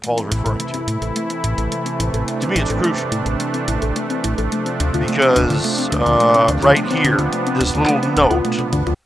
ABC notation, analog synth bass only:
X:1
M:4/4
L:1/16
Q:1/4=107
K:Am
V:1 name="Analog synth bass" clef=bass
z2 A,,, A,,, z2 A,, A,,, z2 A,,, A,,, z2 A,,, A,,, | z2 A,,, A,,, z2 A,, A,,, z2 A,,, A,,, z2 A,,, A,,, | z2 D,, D,, z2 D,,, D,, z2 D,, D,, z2 D,, D,, | z2 D,, D,, z2 D,,, D,, z2 D,,, D,, z2 D,, D,, |]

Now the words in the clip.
Paul's referring to? To me, it's crucial. Because uh, right here, this little note